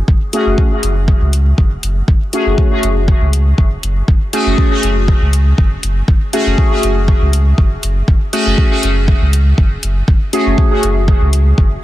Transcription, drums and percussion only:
0.08 kick loud
0.33 closed hi-hat medium
0.58 kick loud
0.83 closed hi-hat medium
1.08 kick loud
1.33 closed hi-hat medium
1.58 kick loud
1.83 closed hi-hat medium
2.08 kick loud
2.33 closed hi-hat medium
2.58 kick loud
2.83 closed hi-hat medium
3.08 kick loud
3.33 closed hi-hat medium
3.58 kick loud
3.83 closed hi-hat medium
4.08 kick loud
4.33 closed hi-hat medium
4.58 kick loud
4.83 closed hi-hat medium
5.08 kick loud
5.33 closed hi-hat medium
5.58 kick loud
5.83 closed hi-hat medium
6.08 kick loud
6.33 closed hi-hat medium
6.58 kick loud
6.83 closed hi-hat medium
7.08 kick loud
7.33 closed hi-hat medium
7.58 kick loud
7.83 closed hi-hat medium
8.08 kick loud
8.33 closed hi-hat medium
8.58 kick loud
8.83 closed hi-hat medium
9.08 kick loud
9.33 closed hi-hat medium
9.58 kick loud
9.83 closed hi-hat medium
10.08 kick loud
10.33 closed hi-hat medium
10.58 kick loud
10.83 closed hi-hat medium
11.08 kick loud
11.33 closed hi-hat medium
11.58 kick loud

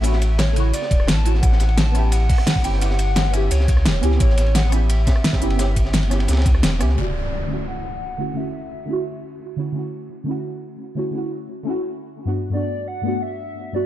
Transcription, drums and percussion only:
0.03 closed hi-hat medium
0.03 ride medium
0.13 snare medium
0.22 closed hi-hat medium
0.22 ride medium
0.39 snare loud
0.39 closed hi-hat medium
0.39 ride medium
0.48 snare soft
0.56 closed hi-hat medium
0.56 ride medium
0.74 closed hi-hat medium
0.74 ride medium
0.82 snare medium
0.91 kick loud
0.91 closed hi-hat medium
0.91 ride medium
1.00 cross-stick soft
1.08 snare loud
1.08 closed hi-hat medium
1.08 ride medium
1.17 ride soft
1.25 closed hi-hat medium
1.25 ride medium
1.35 snare soft
1.43 kick loud
1.43 closed hi-hat loud
1.43 ride medium
1.52 snare medium
1.60 snare medium
1.60 closed hi-hat medium
1.60 ride medium
1.69 ride soft
1.78 snare loud
1.78 closed hi-hat medium
1.78 ride medium
1.86 snare soft
1.95 cross-stick soft
1.95 closed hi-hat medium
1.95 ride medium
2.12 closed hi-hat medium
2.12 ride loud
2.29 kick loud
2.29 closed hi-hat medium
2.29 open hi-hat medium
2.38 cross-stick soft
2.38 snare soft
2.47 snare loud
2.47 closed hi-hat medium
2.47 ride medium
2.56 kick medium
2.64 closed hi-hat medium
2.64 ride medium
2.73 snare soft
2.81 closed hi-hat medium
2.81 ride loud
2.90 snare medium
2.99 closed hi-hat medium
2.99 ride medium
3.16 snare loud
3.16 closed hi-hat medium
3.16 ride loud
3.24 snare medium
3.33 closed hi-hat medium
3.33 ride medium
3.51 closed hi-hat medium
3.51 ride loud
3.60 snare medium
3.68 kick loud
3.68 closed hi-hat medium
3.68 ride medium
3.77 cross-stick soft
3.85 snare loud
3.85 closed hi-hat medium
3.85 ride medium
3.94 ride medium
4.03 closed hi-hat medium
4.03 ride medium
4.11 snare medium
4.20 kick loud
4.20 closed hi-hat medium
4.20 ride medium
4.30 snare medium
4.37 snare medium
4.37 closed hi-hat medium
4.37 ride medium
4.46 ride soft
4.55 snare loud
4.55 closed hi-hat medium
4.55 ride medium
4.65 snare soft
4.72 cross-stick soft
4.72 closed hi-hat medium
4.72 ride medium
4.89 closed hi-hat loud
4.89 ride medium
5.07 kick loud
5.07 snare loud
5.07 closed hi-hat medium
5.07 ride medium
5.16 cross-stick soft
5.24 snare loud
5.24 closed hi-hat loud
5.24 ride medium
5.33 kick medium
5.33 snare loud
5.33 ride medium
5.42 closed hi-hat medium
5.50 ride medium
5.59 snare loud
5.59 closed hi-hat loud
5.59 ride medium
5.76 kick medium
5.76 closed hi-hat medium
5.76 ride medium
5.85 snare soft
5.93 snare soft
5.93 snare loud
5.93 closed hi-hat medium
5.93 ride medium
6.03 ride medium
6.11 cross-stick soft
6.11 snare medium
6.11 closed hi-hat medium
6.19 snare soft
6.19 ride medium
6.28 snare medium
6.28 closed hi-hat loud
6.28 ride medium
6.33 snare medium
6.33 ride medium
6.37 snare loud
6.37 ride medium
6.42 snare medium
6.42 ride medium
6.45 kick loud
6.45 snare soft
6.45 closed hi-hat medium
6.45 ride medium
6.55 cross-stick soft
6.63 snare loud
6.63 closed hi-hat loud
6.63 ride medium
6.72 ride soft
6.80 cross-stick medium
6.80 closed hi-hat medium
6.80 ride medium
6.89 snare soft

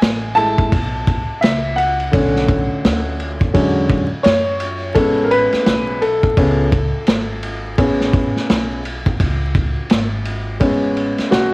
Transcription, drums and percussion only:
0.02 snare loud
0.02 hi-hat pedal soft
0.02 ride medium
0.37 ride medium
0.58 kick medium
0.72 kick medium
0.72 ride medium
1.07 kick medium
1.07 ride medium
1.42 snare loud
1.42 hi-hat pedal soft
1.42 ride medium
1.78 ride medium
2.00 ride soft
2.13 kick loud
2.13 ride medium
2.36 snare soft
2.48 kick loud
2.48 ride medium
2.85 snare loud
2.85 hi-hat pedal soft
2.85 ride medium
3.20 ride medium
3.41 kick medium
3.54 kick medium
3.54 ride medium
3.90 kick medium
3.90 ride soft
4.24 snare loud
4.24 hi-hat pedal soft
4.24 ride medium
4.60 ride medium
4.95 kick loud
4.95 ride medium
5.31 ride medium
5.53 snare soft
5.53 ride soft
5.66 snare loud
5.66 hi-hat pedal medium
5.66 ride medium
6.02 ride medium
6.23 kick medium
6.37 kick medium
6.37 ride medium
6.72 kick loud
6.72 ride soft
7.07 snare loud
7.07 hi-hat pedal medium
7.07 ride medium
7.43 ride medium
7.78 kick loud
7.78 ride medium
8.01 snare soft
8.14 kick loud
8.14 ride medium
8.36 snare soft
8.50 snare loud
8.50 hi-hat pedal medium
8.50 ride medium
8.85 ride medium
9.06 kick loud
9.06 ride soft
9.20 kick medium
9.20 ride medium
9.55 kick medium
9.55 ride soft
9.89 snare loud
9.89 hi-hat pedal medium
9.89 ride medium
10.25 ride medium
10.60 kick loud
10.60 ride medium
10.96 ride soft
11.18 snare soft
11.18 ride soft
11.32 snare loud
11.32 hi-hat pedal soft
11.32 ride medium

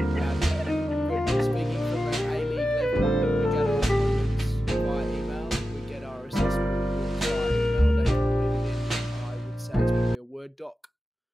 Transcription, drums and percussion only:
0.41 snare soft
0.41 hi-hat pedal medium
1.26 brush sweep soft
1.26 snare soft
2.12 snare soft
2.12 hi-hat pedal soft
2.98 brush sweep soft
3.82 snare soft
3.82 hi-hat pedal medium
4.39 snare soft
4.68 brush sweep soft
4.68 snare soft
5.51 snare soft
5.51 hi-hat pedal medium
6.36 brush sweep soft
6.36 snare soft
7.21 snare medium
7.21 hi-hat pedal medium
8.06 brush sweep soft
8.06 snare soft
8.90 snare soft
8.90 hi-hat pedal medium
9.74 brush sweep soft

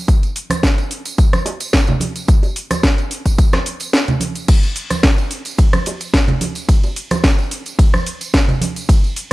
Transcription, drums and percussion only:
0.08 kick loud
0.08 closed hi-hat medium
0.08 tambourine medium
0.08 shaker soft
0.23 closed hi-hat soft
0.23 tambourine soft
0.36 open hi-hat loud
0.36 shaker medium
0.50 cross-stick medium
0.50 closed hi-hat medium
0.50 tambourine medium
0.50 high conga medium
0.50 shaker soft
0.63 kick loud
0.63 snare loud
0.63 closed hi-hat medium
0.63 tambourine medium
0.63 shaker soft
0.78 closed hi-hat soft
0.78 tambourine soft
0.91 open hi-hat loud
0.91 shaker medium
1.05 closed hi-hat medium
1.05 tambourine medium
1.05 shaker soft
1.18 kick loud
1.18 closed hi-hat medium
1.18 tambourine medium
1.18 shaker soft
1.33 cross-stick medium
1.33 closed hi-hat soft
1.33 tambourine soft
1.33 high conga medium
1.46 open hi-hat loud
1.46 high bongo medium
1.46 shaker medium
1.60 closed hi-hat medium
1.60 tambourine medium
1.60 shaker soft
1.73 kick loud
1.73 snare loud
1.73 closed hi-hat medium
1.73 tambourine medium
1.73 shaker soft
1.87 closed hi-hat soft
1.87 tambourine soft
1.87 low conga medium
2.00 open hi-hat loud
2.00 high bongo soft
2.00 high conga medium
2.00 shaker medium
2.16 closed hi-hat medium
2.16 tambourine medium
2.16 shaker soft
2.28 kick loud
2.28 closed hi-hat medium
2.28 tambourine medium
2.28 shaker soft
2.43 closed hi-hat soft
2.43 tambourine soft
2.43 high bongo soft
2.56 open hi-hat loud
2.56 shaker medium
2.71 cross-stick medium
2.71 closed hi-hat medium
2.71 tambourine medium
2.71 high bongo soft
2.71 high conga medium
2.71 shaker soft
2.83 kick loud
2.83 snare loud
2.83 closed hi-hat medium
2.83 tambourine medium
2.83 shaker soft
2.98 closed hi-hat soft
2.98 tambourine soft
3.11 open hi-hat loud
3.11 shaker medium
3.25 kick medium
3.25 closed hi-hat medium
3.25 tambourine medium
3.25 shaker soft
3.38 kick loud
3.38 closed hi-hat medium
3.38 tambourine medium
3.38 shaker soft
3.53 cross-stick medium
3.53 snare soft
3.53 closed hi-hat soft
3.53 tambourine soft
3.53 high conga medium
3.66 open hi-hat loud
3.66 shaker medium
3.80 closed hi-hat medium
3.80 tambourine medium
3.80 shaker soft
3.93 snare loud
3.93 closed hi-hat medium
3.93 tambourine medium
3.93 shaker soft
4.08 closed hi-hat soft
4.08 tambourine soft
4.08 low conga medium
4.20 open hi-hat loud
4.20 high conga medium
4.20 shaker medium
4.35 closed hi-hat medium
4.35 tambourine medium
4.35 shaker soft
4.48 kick loud
4.48 closed hi-hat medium
4.48 crash medium
4.48 ride medium
4.48 tambourine medium
4.48 shaker soft
4.63 closed hi-hat soft
4.63 tambourine soft
4.76 open hi-hat loud
4.76 shaker medium
4.90 cross-stick medium
4.90 closed hi-hat medium
4.90 tambourine medium
4.90 high conga medium
4.90 shaker soft
5.03 kick loud
5.03 snare loud
5.03 closed hi-hat medium
5.03 ride medium
5.03 tambourine medium
5.03 shaker soft
5.18 closed hi-hat soft
5.18 tambourine soft
5.31 open hi-hat loud
5.31 shaker medium
5.45 closed hi-hat medium
5.45 tambourine medium
5.45 shaker soft
5.58 kick loud
5.58 closed hi-hat medium
5.58 ride medium
5.58 tambourine medium
5.58 shaker soft
5.73 cross-stick medium
5.73 closed hi-hat soft
5.73 tambourine soft
5.73 high conga medium
5.86 open hi-hat loud
5.86 high bongo medium
5.86 shaker medium
6.01 closed hi-hat medium
6.01 tambourine medium
6.01 shaker soft
6.14 kick loud
6.14 snare loud
6.14 closed hi-hat medium
6.14 ride medium
6.14 tambourine medium
6.14 shaker soft
6.28 closed hi-hat soft
6.28 tambourine soft
6.28 low conga medium
6.41 open hi-hat loud
6.41 high bongo soft
6.41 high conga medium
6.41 shaker medium
6.55 closed hi-hat medium
6.55 tambourine medium
6.55 shaker soft
6.69 kick loud
6.69 closed hi-hat medium
6.69 ride medium
6.69 tambourine medium
6.69 shaker soft
6.83 closed hi-hat soft
6.83 tambourine soft
6.83 high bongo soft
6.96 open hi-hat loud
6.96 shaker medium
7.11 cross-stick medium
7.11 closed hi-hat medium
7.11 tambourine medium
7.11 high bongo soft
7.11 high conga loud
7.11 shaker soft
7.24 kick loud
7.24 snare loud
7.24 closed hi-hat medium
7.24 ride medium
7.24 tambourine medium
7.24 shaker soft
7.38 closed hi-hat soft
7.38 tambourine soft
7.51 open hi-hat loud
7.51 shaker medium
7.66 closed hi-hat medium
7.66 tambourine medium
7.66 shaker soft
7.79 kick loud
7.79 closed hi-hat medium
7.79 ride medium
7.79 tambourine medium
7.79 shaker soft
7.94 cross-stick medium
7.94 closed hi-hat soft
7.94 tambourine soft
7.94 high conga medium
8.06 open hi-hat loud
8.06 shaker medium
8.21 closed hi-hat medium
8.21 tambourine medium
8.21 shaker soft
8.33 kick loud
8.33 snare loud
8.33 closed hi-hat medium
8.33 ride medium
8.33 tambourine medium
8.33 shaker soft
8.48 closed hi-hat soft
8.48 tambourine soft
8.48 low conga medium
8.61 open hi-hat loud
8.61 high conga loud
8.61 shaker medium
8.76 closed hi-hat medium
8.76 tambourine medium
8.76 shaker soft
8.89 kick loud
8.89 closed hi-hat medium
8.89 ride medium
8.89 tambourine medium
8.89 shaker soft
9.04 closed hi-hat soft
9.04 tambourine soft
9.16 open hi-hat loud
9.16 shaker medium

